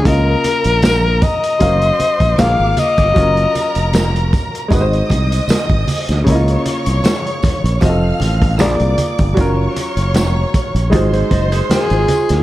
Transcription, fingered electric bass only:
X:1
M:4/4
L:1/16
Q:"Swing 16ths" 1/4=77
K:Db
V:1 name="Fingered electric bass" clef=bass
D,,2 z B,,,4 z G,,,2 z B,,, B,,, A,,, z =G,,, | G,,,2 z F,,,4 z A,,,2 C,,2 z A,,, z =D,, | D,,2 z C,, z3 B,,, F,,,2 =A,,,2 B,,, C,, z =G,,, | G,,,2 z G,,, F,,,2 z B,,, A,,,2 G,,,2 z A,,, z =D,, |]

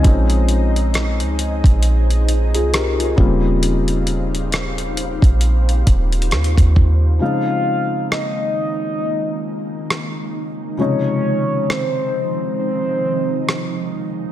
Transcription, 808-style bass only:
X:1
M:4/4
L:1/16
Q:"Swing 16ths" 1/4=67
K:Bbdor
V:1 name="808-style bass" clef=bass
B,,,4- B,,, D,,2 B,,,4 C,,3 E,,,2- | E,,,6- E,,, B,,,3 E,,,2 E,, E,, E,,2 | z16 | z16 |]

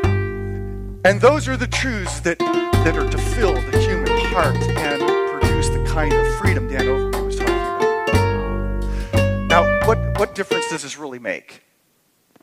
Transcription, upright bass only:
X:1
M:4/4
L:1/8
Q:1/4=89
K:none
V:1 name="Upright bass" clef=bass
G,,,3 _B,,,4 z | G,,,3 G,,,2 _B,,, z2 | E,,,3 G,,,4 z | G,,,3 G,,,2 _B,,, z2 |]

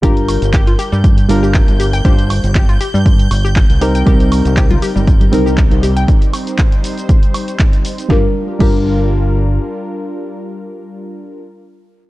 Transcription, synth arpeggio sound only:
X:1
M:4/4
L:1/16
Q:"Swing 16ths" 1/4=119
K:Gm
V:1 name="Synth arpeggio sound"
G z3 G F G G, z3 G z2 G g | G z3 G F G G, z3 G z2 G g | G z3 G F G G, z3 G z2 G g | z16 |
G z3 G z8 z3 | z16 |]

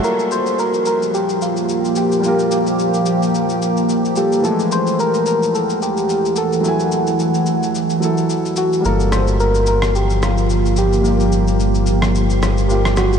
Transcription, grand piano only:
X:1
M:4/4
L:1/16
Q:"Swing 16ths" 1/4=109
K:Gm
V:1 name="Grand piano"
^f z12 z3 | z16 | z16 | z16 |
z16 | z16 |]
V:2 name="Grand piano"
[G,B,FA]16 | [G,B,FB]12- [G,B,FB]2 [G,B,FA]2 | [=E,^G,A,=E]16 | [^F,A,=E^g]8- [F,A,Eg]2 [F,A,EA]6 |
[G,B,FA]16 | [G,B,FG]12 [G,B,FG]4 |]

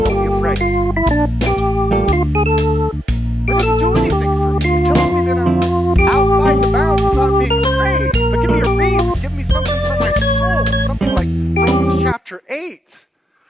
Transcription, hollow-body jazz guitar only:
X:1
M:4/4
L:1/8
Q:"Swing" 1/4=119
K:Gdor
V:1 name="Hollow-body jazz guitar"
[G,B,FA]2 z4 z [G,B,FA] | z6 z [D,F,CE] | z3 [D,F,CE] z [D,F,CE] z2 | z [G,^B,^C] z6 |
z [F,A,D] z6 | z3 [G,^B,^C] z2 [G,B,C] z |]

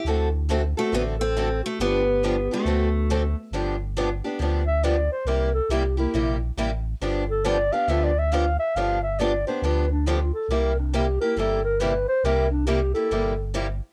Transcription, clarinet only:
X:1
M:4/4
L:1/8
Q:"Swing" 1/4=138
K:Gmix
V:1 name="Clarinet"
z3 ^F F A2 F | G3 ^F4 z | z4 z e d c | _B A G E2 z3 |
z A d f (3e d e f e | f e d c B D F A | _B D G B A B =B c | _B D G A3 z2 |]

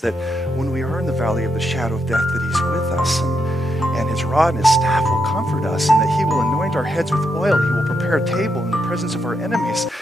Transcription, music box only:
X:1
M:6/8
L:1/8
Q:3/8=49
K:F
V:1 name="Music box"
z4 z f' | d' c'2 c'2 a | =b2 a b2 d' | f'2 e' d'2 b |]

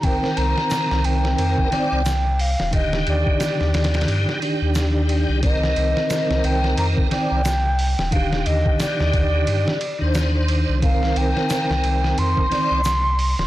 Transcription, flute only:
X:1
M:4/4
L:1/8
Q:"Swing 16ths" 1/4=89
K:Cm
V:1 name="Flute"
g b2 g4 f | e d4 z3 | e3 g b g3 | f e d4 z2 |
f g3 c'4 |]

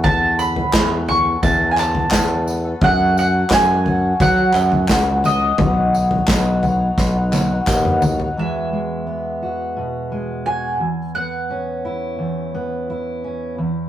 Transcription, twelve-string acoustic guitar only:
X:1
M:4/4
L:1/16
Q:1/4=86
K:E
V:1 name="Twelve-string acoustic guitar"
[E,B,CA]2 [E,B,CA]2 [E,B,C]2 [E,B,CA]3 [B,CA] [B,CA] [B,CA] [E,B,CA]2 [E,B,CA] [B,CA] | [F,,C,F,A,CF]2 [F,A,CF]2 [F,,C,F,A,CF]2 [F,A,CF]3 [F,A,CF] [F,CF] [F,A,CF] [F,,C,F,A,CF]2 [F,A,CF] [F,A,CF] | [B,,F,B,DF]2 [F,B,DF]2 [B,,F,B,DF]2 [F,B,DF]3 [B,DF] [F,B,DF] [B,DF] [B,,F,B,DF]2 [F,B,DF] [B,DF] | z16 |
z16 |]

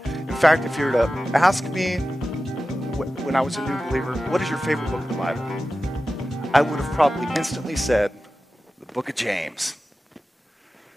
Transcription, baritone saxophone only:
X:1
M:4/4
L:1/16
Q:1/4=125
K:Cm
V:1 name="Baritone saxophone" clef=bass
z2 C, =A,, B,, C, D, E, D, G,, z6 | z12 z A, G, F, | E, G,, B,, D, E,3 D, C, E,, G,, B,, C, G,, z2 | z4 z G,, B,, D, E, G, B, D C2 z2 |
z16 |]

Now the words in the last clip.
in fact, if you were to ask me when I was a new believer, what is your favorite book of the Bible? I would have probably instantly said, the book of James.